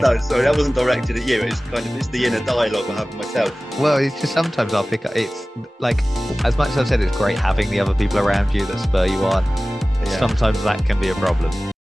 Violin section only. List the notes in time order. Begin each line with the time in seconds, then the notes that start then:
Already playing: D4 C5 A5
2.01 F4 A#4 A5
5.91 D4 C5 A5
7.86 G5
9.82 A#3 F4 A5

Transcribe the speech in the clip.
not. No, sorry, that wasn't directed at you. It's kind of it's the inner dialogue I have with myself. Well, it's just sometimes I'll pick up. It's like as much as I've said it's great having the other people around you that spur you on, yeah. sometimes that can be a problem.